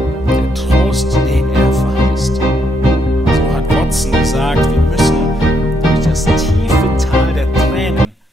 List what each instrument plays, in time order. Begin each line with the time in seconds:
Already playing: sub bass C2, trombone section D#3 G3, ambient pad G3 D#4 G4 C5, french horn section C4 G4
0.06 analog synth bass C2, synth arpeggio sound D#3
0.27 cello section C2, tuba C2, double bass section C2, analog synth bass C2, synth arpeggio sound C4, viola section D#4, violin section G4 C5, taiko low-mid
0.49 analog synth bass C2
0.70 tuba C2, analog synth bass C2, double bass section C2, cello section C2, synth arpeggio sound C3, viola section D#4, violin section G4 C5
0.92 analog synth bass C3, synth arpeggio sound G3, taiko low-mid
1.12 tuba C2, double bass section C2, analog synth bass C2, cello section C2, viola section D#4, violin section G4 C5, taiko low-mid
1.34 analog synth bass C2, synth arpeggio sound C3, taiko
1.55 tuba C2, cello section C2, double bass section C2, analog synth bass C3, trombone section D#3 G3, french horn section C4 G4, viola section D#4, violin section G4 C5, taiko low-mid
1.77 analog synth bass C3, synth arpeggio sound G3
1.98 cello section C2, double bass section C2, analog synth bass C2, tuba C2, synth arpeggio sound C3, viola section D#4, violin section G4 C5
2.20 analog synth bass C3, synth arpeggio sound G3
2.41 double bass section C2, tuba C2, cello section C2, analog synth bass C3, synth arpeggio sound G3, viola section D#4, violin section G4 C5
2.63 analog synth bass C2, synth arpeggio sound C3
2.84 cello section C2, tuba C2, analog synth bass C2, double bass section C2, synth arpeggio sound D#3, viola section D#4, violin section G4 C5, taiko low-mid
3.06 analog synth bass C2, synth arpeggio sound C4, taiko low-mid
3.26 sub bass D#1, cello section D#2, tuba D#2, double bass section D#2, analog synth bass D#2, synth arpeggio sound D#3, trombone section D#3 G3, ambient pad G3 D#4 G4 A#4, french horn section A#3 G4, viola section D#4, violin section G4 A#4, taiko
3.49 analog synth bass D#2, synth arpeggio sound G3
3.69 tuba D#2, double bass section D#2, cello section D#2, analog synth bass D#2, viola section D#4, synth arpeggio sound D#4, violin section G4 A#4, taiko low-mid
3.91 analog synth bass D#2
4.12 cello section D#2, analog synth bass D#2, tuba D#2, double bass section D#2, synth arpeggio sound D#3, viola section D#4, violin section G4 A#4
4.34 analog synth bass D#3, synth arpeggio sound A#3, taiko low-mid
4.55 cello section D#2, tuba D#2, double bass section D#2, analog synth bass D#2, viola section D#4, violin section G4 A#4, taiko low-mid
4.77 analog synth bass D#2, synth arpeggio sound D#3, taiko
4.98 double bass section D#2, tuba D#2, cello section D#2, analog synth bass D#3, trombone section D#3 G3, french horn section A#3 G4, viola section D#4, violin section G4 A#4, taiko low-mid
5.20 analog synth bass D#3, synth arpeggio sound A#3
5.41 analog synth bass D#2, tuba D#2, double bass section D#2, cello section D#2, synth arpeggio sound D#3, viola section D#4, violin section G4 A#4
5.63 analog synth bass D#3, synth arpeggio sound A#3
5.84 tuba D#2, double bass section D#2, cello section D#2, analog synth bass D#3, synth arpeggio sound A#3, viola section D#4, violin section G4 A#4, taiko mid
6.06 analog synth bass D#2, synth arpeggio sound D#3, taiko mid
6.26 tuba D#2, double bass section D#2, cello section D#2, analog synth bass D#2, synth arpeggio sound G3, viola section D#4, violin section G4 A#4, taiko mid
6.49 analog synth bass D#2, synth arpeggio sound D#4, taiko low
6.69 analog synth bass C2, tuba C2, double bass section C2, sub bass C2, cello section C2, synth arpeggio sound C3, trombone section D#3 G3, ambient pad G3 D#4 G4 C5, french horn section C4 G4, viola section D#4, violin section G4 C5, taiko
6.91 analog synth bass C2, synth arpeggio sound D#3
7.12 cello section C2, double bass section C2, tuba C2, analog synth bass C2, synth arpeggio sound C4, viola section D#4, violin section G4 C5, taiko low-mid
7.35 analog synth bass C2
7.55 double bass section C2, cello section C2, analog synth bass C2, tuba C2, synth arpeggio sound C3, viola section D#4, violin section G4 C5
7.77 analog synth bass C3, synth arpeggio sound G3, taiko low-mid
7.97 double bass section C2, analog synth bass C2, cello section C2, tuba C2, viola section D#4, violin section G4 C5, taiko low-mid